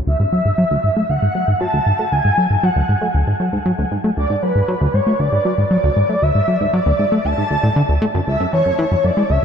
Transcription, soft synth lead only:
0.07 1.11 E5 loud
1.09 1.59 F#5 loud
1.60 2.13 A5 loud
2.11 2.64 G#5 loud
2.63 3.14 F#5 medium
4.17 4.41 D5 loud
4.42 4.95 B4 medium
4.94 5.20 C#5 medium
5.19 5.70 D5 loud
5.71 6.23 D5 loud
6.22 6.73 E5 loud
6.73 7.26 D5 loud
7.24 8.02 A5 loud
8.27 8.51 E5 medium
8.53 9.06 C#5 medium
9.04 9.32 D5 medium
9.30 9.45 E5 loud

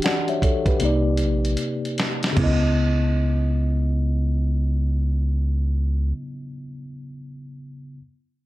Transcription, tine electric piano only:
0.00 0.78 E3 medium
0.00 0.79 D4 medium
0.00 0.83 F#4 medium
0.00 0.68 G4 medium
0.04 0.27 D5 soft
0.04 0.27 F#5 medium
0.29 0.42 C#5 medium
0.29 0.42 E5 medium
0.44 0.67 A4 medium
0.44 0.66 C#5 medium
0.67 1.04 G4 soft
0.67 1.04 B4 medium
0.79 2.33 C3 medium
0.79 2.34 A#3 medium
0.79 2.35 D#4 medium
0.85 2.36 D5 medium
2.32 6.08 C#3 medium
2.32 6.12 B3 medium
2.40 6.15 E4 medium
2.40 6.19 D#5 medium

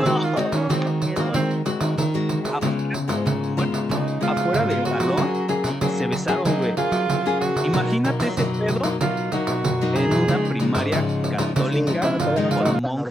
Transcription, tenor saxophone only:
0.07 0.25 F#4 medium
0.24 0.40 F4 medium
0.38 0.56 D#4 medium
0.54 0.73 C#4 medium
0.72 0.89 C4 medium
0.88 1.04 D#3 medium
1.03 1.19 F#3 medium
1.18 1.34 A#3 medium
1.35 1.54 C4 medium
3.91 4.21 D#4 medium
4.22 4.82 F4 medium
4.86 5.46 F#4 medium
6.46 6.76 D#4 medium
6.77 7.37 F4 medium
7.40 8.01 F#4 loud
9.02 9.31 F4 medium
9.33 9.98 F#4 medium
9.96 10.61 G#4 medium
12.03 12.21 E4 medium
12.20 12.38 F4 medium
12.36 12.52 D#4 medium
12.50 12.64 F4 medium
12.62 12.75 F#4 medium
12.74 12.79 F4 medium

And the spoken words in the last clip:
No, qué bonito. Afuera del salón, se besaron, güey. Imagínate ese pedo en una primaria católica Sí, cuando todavía no estaba con tan monjas.